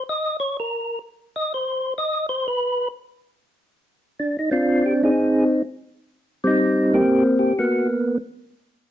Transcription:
0, 0, Header, 1, 2, 480
1, 0, Start_track
1, 0, Tempo, 318640
1, 72, Time_signature, 4, 2, 24, 8
1, 13418, End_track
2, 0, Start_track
2, 0, Title_t, "Tonewheel organ"
2, 0, Program_c, 0, 16
2, 140, Note_on_c, 0, 75, 111
2, 554, Note_off_c, 0, 75, 0
2, 600, Note_on_c, 0, 73, 105
2, 859, Note_off_c, 0, 73, 0
2, 899, Note_on_c, 0, 70, 75
2, 1492, Note_off_c, 0, 70, 0
2, 2047, Note_on_c, 0, 75, 110
2, 2300, Note_off_c, 0, 75, 0
2, 2320, Note_on_c, 0, 72, 96
2, 2920, Note_off_c, 0, 72, 0
2, 2983, Note_on_c, 0, 75, 118
2, 3410, Note_off_c, 0, 75, 0
2, 3451, Note_on_c, 0, 72, 101
2, 3720, Note_off_c, 0, 72, 0
2, 3731, Note_on_c, 0, 71, 108
2, 4343, Note_off_c, 0, 71, 0
2, 6319, Note_on_c, 0, 62, 72
2, 6582, Note_off_c, 0, 62, 0
2, 6611, Note_on_c, 0, 63, 74
2, 6777, Note_off_c, 0, 63, 0
2, 6797, Note_on_c, 0, 62, 66
2, 6801, Note_on_c, 0, 60, 63
2, 6816, Note_on_c, 0, 65, 86
2, 7292, Note_off_c, 0, 65, 0
2, 7322, Note_on_c, 0, 67, 98
2, 7440, Note_off_c, 0, 67, 0
2, 7571, Note_off_c, 0, 60, 0
2, 7582, Note_on_c, 0, 63, 67
2, 7589, Note_on_c, 0, 60, 70
2, 7603, Note_on_c, 0, 68, 100
2, 7689, Note_off_c, 0, 62, 0
2, 8202, Note_off_c, 0, 68, 0
2, 8469, Note_off_c, 0, 63, 0
2, 8472, Note_off_c, 0, 60, 0
2, 9699, Note_on_c, 0, 55, 61
2, 9700, Note_on_c, 0, 60, 62
2, 9750, Note_on_c, 0, 63, 89
2, 10438, Note_off_c, 0, 60, 0
2, 10448, Note_on_c, 0, 58, 74
2, 10456, Note_on_c, 0, 60, 71
2, 10463, Note_on_c, 0, 67, 118
2, 10503, Note_off_c, 0, 63, 0
2, 10584, Note_off_c, 0, 55, 0
2, 10899, Note_off_c, 0, 67, 0
2, 11134, Note_on_c, 0, 67, 95
2, 11345, Note_off_c, 0, 58, 0
2, 11349, Note_off_c, 0, 60, 0
2, 11422, Note_off_c, 0, 67, 0
2, 11430, Note_on_c, 0, 66, 90
2, 11435, Note_on_c, 0, 58, 63
2, 11439, Note_on_c, 0, 59, 61
2, 11863, Note_off_c, 0, 66, 0
2, 12319, Note_off_c, 0, 58, 0
2, 12321, Note_off_c, 0, 59, 0
2, 13418, End_track
0, 0, End_of_file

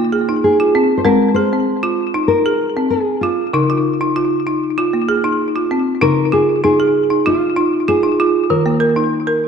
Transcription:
0, 0, Header, 1, 3, 480
1, 0, Start_track
1, 0, Tempo, 620476
1, 811, Time_signature, 4, 2, 24, 8
1, 7330, End_track
2, 0, Start_track
2, 0, Title_t, "Nylon-string guitar"
2, 0, Program_c, 0, 24
2, 341, Note_on_c, 0, 68, 79
2, 751, Note_off_c, 0, 68, 0
2, 754, Note_on_c, 0, 72, 68
2, 807, Note_off_c, 0, 72, 0
2, 810, Note_on_c, 0, 70, 92
2, 1037, Note_off_c, 0, 70, 0
2, 1040, Note_on_c, 0, 72, 96
2, 1760, Note_off_c, 0, 72, 0
2, 1763, Note_on_c, 0, 70, 93
2, 2243, Note_off_c, 0, 70, 0
2, 2246, Note_on_c, 0, 68, 82
2, 2484, Note_on_c, 0, 65, 68
2, 2497, Note_off_c, 0, 68, 0
2, 3179, Note_off_c, 0, 65, 0
2, 4660, Note_on_c, 0, 70, 99
2, 4894, Note_off_c, 0, 70, 0
2, 4898, Note_on_c, 0, 68, 89
2, 5130, Note_off_c, 0, 68, 0
2, 5139, Note_on_c, 0, 68, 88
2, 5624, Note_on_c, 0, 65, 80
2, 5630, Note_off_c, 0, 68, 0
2, 6099, Note_on_c, 0, 68, 86
2, 6112, Note_off_c, 0, 65, 0
2, 6571, Note_off_c, 0, 68, 0
2, 6574, Note_on_c, 0, 70, 85
2, 7021, Note_off_c, 0, 70, 0
2, 7330, End_track
3, 0, Start_track
3, 0, Title_t, "Marimba"
3, 0, Program_c, 1, 12
3, 0, Note_on_c, 1, 49, 81
3, 0, Note_on_c, 1, 58, 62
3, 94, Note_off_c, 1, 58, 0
3, 96, Note_on_c, 1, 68, 67
3, 214, Note_off_c, 1, 68, 0
3, 222, Note_on_c, 1, 63, 64
3, 457, Note_off_c, 1, 63, 0
3, 463, Note_on_c, 1, 65, 68
3, 576, Note_off_c, 1, 65, 0
3, 580, Note_on_c, 1, 60, 70
3, 778, Note_off_c, 1, 49, 0
3, 808, Note_off_c, 1, 60, 0
3, 809, Note_on_c, 1, 56, 75
3, 817, Note_on_c, 1, 60, 80
3, 1053, Note_on_c, 1, 68, 67
3, 1054, Note_off_c, 1, 60, 0
3, 1173, Note_off_c, 1, 68, 0
3, 1183, Note_on_c, 1, 60, 58
3, 1416, Note_on_c, 1, 65, 69
3, 1418, Note_off_c, 1, 60, 0
3, 1654, Note_off_c, 1, 65, 0
3, 1658, Note_on_c, 1, 63, 65
3, 1896, Note_off_c, 1, 63, 0
3, 1901, Note_on_c, 1, 68, 62
3, 2137, Note_off_c, 1, 68, 0
3, 2140, Note_on_c, 1, 60, 63
3, 2377, Note_off_c, 1, 60, 0
3, 2500, Note_on_c, 1, 65, 65
3, 2702, Note_off_c, 1, 56, 0
3, 2734, Note_on_c, 1, 49, 74
3, 2737, Note_off_c, 1, 65, 0
3, 2738, Note_on_c, 1, 63, 77
3, 2857, Note_off_c, 1, 63, 0
3, 2860, Note_on_c, 1, 65, 60
3, 3098, Note_off_c, 1, 65, 0
3, 3101, Note_on_c, 1, 63, 62
3, 3218, Note_off_c, 1, 63, 0
3, 3218, Note_on_c, 1, 65, 71
3, 3454, Note_on_c, 1, 63, 60
3, 3456, Note_off_c, 1, 65, 0
3, 3695, Note_off_c, 1, 63, 0
3, 3696, Note_on_c, 1, 65, 77
3, 3816, Note_off_c, 1, 65, 0
3, 3817, Note_on_c, 1, 58, 55
3, 3934, Note_on_c, 1, 68, 68
3, 3936, Note_off_c, 1, 58, 0
3, 4055, Note_off_c, 1, 68, 0
3, 4055, Note_on_c, 1, 63, 58
3, 4295, Note_off_c, 1, 63, 0
3, 4298, Note_on_c, 1, 65, 64
3, 4416, Note_off_c, 1, 65, 0
3, 4418, Note_on_c, 1, 60, 64
3, 4624, Note_off_c, 1, 49, 0
3, 4653, Note_on_c, 1, 63, 82
3, 4655, Note_on_c, 1, 49, 76
3, 4656, Note_off_c, 1, 60, 0
3, 4891, Note_on_c, 1, 65, 71
3, 4894, Note_off_c, 1, 63, 0
3, 5133, Note_off_c, 1, 65, 0
3, 5135, Note_on_c, 1, 63, 77
3, 5255, Note_off_c, 1, 63, 0
3, 5258, Note_on_c, 1, 68, 71
3, 5495, Note_on_c, 1, 63, 67
3, 5496, Note_off_c, 1, 68, 0
3, 5614, Note_off_c, 1, 63, 0
3, 5615, Note_on_c, 1, 65, 82
3, 5853, Note_on_c, 1, 63, 73
3, 5854, Note_off_c, 1, 65, 0
3, 6093, Note_off_c, 1, 63, 0
3, 6098, Note_on_c, 1, 65, 78
3, 6214, Note_on_c, 1, 63, 66
3, 6216, Note_off_c, 1, 65, 0
3, 6333, Note_off_c, 1, 63, 0
3, 6342, Note_on_c, 1, 65, 72
3, 6541, Note_off_c, 1, 49, 0
3, 6577, Note_off_c, 1, 65, 0
3, 6577, Note_on_c, 1, 51, 78
3, 6697, Note_on_c, 1, 58, 67
3, 6809, Note_on_c, 1, 70, 78
3, 6814, Note_off_c, 1, 58, 0
3, 6931, Note_off_c, 1, 70, 0
3, 6933, Note_on_c, 1, 63, 65
3, 7172, Note_off_c, 1, 63, 0
3, 7172, Note_on_c, 1, 70, 70
3, 7330, Note_off_c, 1, 51, 0
3, 7330, Note_off_c, 1, 70, 0
3, 7330, End_track
0, 0, End_of_file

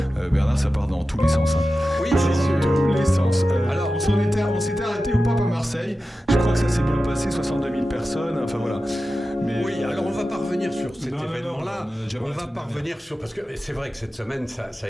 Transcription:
0, 0, Header, 1, 4, 480
1, 0, Start_track
1, 0, Key_signature, -5, "minor"
1, 0, Tempo, 607287
1, 1691, Time_signature, 12, 3, 24, 8
1, 2184, Tempo, 657174
1, 3144, Tempo, 701754
1, 3624, Tempo, 765306
1, 4584, Tempo, 816327
1, 8206, End_track
2, 0, Start_track
2, 0, Title_t, "Upright piano"
2, 0, Program_c, 0, 0
2, 0, Note_on_c, 0, 61, 57
2, 0, Note_on_c, 0, 65, 50
2, 0, Note_on_c, 0, 68, 49
2, 0, Note_on_c, 0, 72, 61
2, 1654, Note_off_c, 0, 61, 0
2, 1659, Note_off_c, 0, 65, 0
2, 1663, Note_off_c, 0, 68, 0
2, 1667, Note_off_c, 0, 72, 0
2, 1672, Note_on_c, 0, 61, 69
2, 1684, Note_on_c, 0, 65, 65
2, 1694, Note_on_c, 0, 68, 60
2, 1706, Note_on_c, 0, 72, 76
2, 4552, Note_off_c, 0, 61, 0
2, 4557, Note_off_c, 0, 65, 0
2, 4561, Note_off_c, 0, 68, 0
2, 4566, Note_off_c, 0, 72, 0
2, 4568, Note_on_c, 0, 61, 69
2, 4583, Note_on_c, 0, 65, 65
2, 4595, Note_on_c, 0, 68, 64
2, 4609, Note_on_c, 0, 72, 74
2, 6983, Note_off_c, 0, 61, 0
2, 6997, Note_off_c, 0, 65, 0
2, 7009, Note_off_c, 0, 68, 0
2, 7024, Note_off_c, 0, 72, 0
2, 8206, End_track
3, 0, Start_track
3, 0, Title_t, "Tonewheel organ"
3, 0, Program_c, 1, 16
3, 938, Note_on_c, 1, 72, 79
3, 967, Note_off_c, 1, 72, 0
3, 976, Note_on_c, 1, 73, 97
3, 1693, Note_on_c, 1, 56, 46
3, 1695, Note_on_c, 1, 49, 54
3, 2031, Note_off_c, 1, 73, 0
3, 2068, Note_on_c, 1, 70, 93
3, 2298, Note_off_c, 1, 70, 0
3, 2314, Note_on_c, 1, 73, 91
3, 2390, Note_off_c, 1, 56, 0
3, 2391, Note_off_c, 1, 49, 0
3, 2536, Note_off_c, 1, 73, 0
3, 2539, Note_on_c, 1, 70, 88
3, 2766, Note_on_c, 1, 68, 94
3, 2770, Note_off_c, 1, 70, 0
3, 3112, Note_on_c, 1, 67, 74
3, 3129, Note_off_c, 1, 68, 0
3, 3143, Note_off_c, 1, 67, 0
3, 3143, Note_on_c, 1, 68, 100
3, 4064, Note_off_c, 1, 68, 0
3, 4601, Note_on_c, 1, 57, 56
3, 4604, Note_on_c, 1, 66, 60
3, 4608, Note_on_c, 1, 61, 57
3, 4608, Note_on_c, 1, 62, 61
3, 4833, Note_off_c, 1, 57, 0
3, 4835, Note_off_c, 1, 66, 0
3, 4836, Note_off_c, 1, 62, 0
3, 4837, Note_off_c, 1, 61, 0
3, 4843, Note_on_c, 1, 65, 67
3, 4844, Note_on_c, 1, 56, 68
3, 4849, Note_on_c, 1, 61, 67
3, 7257, Note_off_c, 1, 65, 0
3, 7258, Note_off_c, 1, 56, 0
3, 7264, Note_off_c, 1, 61, 0
3, 8206, End_track
4, 0, Start_track
4, 0, Title_t, "Fingered electric bass"
4, 0, Program_c, 2, 33
4, 0, Note_on_c, 2, 36, 92
4, 239, Note_off_c, 2, 36, 0
4, 250, Note_on_c, 2, 37, 90
4, 944, Note_off_c, 2, 37, 0
4, 971, Note_on_c, 2, 39, 91
4, 1670, Note_off_c, 2, 39, 0
4, 1689, Note_on_c, 2, 41, 80
4, 2396, Note_off_c, 2, 41, 0
4, 2414, Note_on_c, 2, 42, 94
4, 3121, Note_off_c, 2, 42, 0
4, 3146, Note_on_c, 2, 44, 94
4, 3834, Note_off_c, 2, 44, 0
4, 3851, Note_on_c, 2, 46, 93
4, 4562, Note_off_c, 2, 46, 0
4, 4585, Note_on_c, 2, 34, 95
4, 7000, Note_off_c, 2, 34, 0
4, 8206, End_track
0, 0, End_of_file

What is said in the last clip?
euh, Bernard, ça part dans tous les sens. hein. Oui, c'est dans sûr. tous les sens. Euh, Alors- on s'en était, on s'était arrêté au Pape à Marseille. Je crois que ça s'est bien passé, 62 000 personnes. Enfin voilà. Mais Oui, euh, alors on va pas revenir sur cet événement-là. on déjà on va revenir sur parce que c'est vrai que cette semaine ça, ça